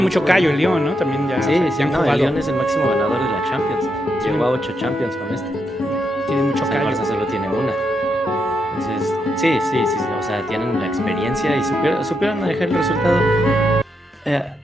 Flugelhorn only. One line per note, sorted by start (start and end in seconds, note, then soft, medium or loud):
0.00 0.15 F#4 medium
0.14 0.38 E4 medium
0.39 0.61 F#4 medium
0.64 0.89 E4 medium
0.88 1.37 G#4 medium
1.38 2.07 G#4 medium
2.35 3.09 C#5 medium
3.08 3.57 A4 medium
3.56 3.82 G#4 medium
3.82 4.07 A4 medium
4.06 4.32 G#4 medium
4.31 4.81 B4 medium
4.81 5.51 B4 medium
5.81 6.55 C#5 medium
6.54 7.03 A4 medium
7.02 7.28 G#4 medium
7.27 7.45 A4 medium
7.46 7.53 D5 soft
7.52 8.27 C#5 medium
8.26 8.77 A4 medium
8.75 9.01 G#4 medium
8.99 9.22 A4 medium
9.23 9.99 A4 medium
9.97 10.50 F#4 medium
10.48 10.73 E4 medium
10.74 11.00 F#4 medium
10.98 12.47 G#4 medium
12.72 12.98 A4 medium
12.96 13.45 B4 medium
13.44 13.82 C#5 loud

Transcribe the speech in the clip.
no mucho callo el León, ¿no? También ya, o Sí, sea, sí, ya han no, el. Lyon es el máximo ganador de la Champions. Tiene- Llegó a ocho Champions con este. Tiene mucho O sea, el callo. Barça solo tiene una. Entonces, sí, sí, sí, sí, O sea, tienen la experiencia y supieron, supieron manejar el resultado. Eh,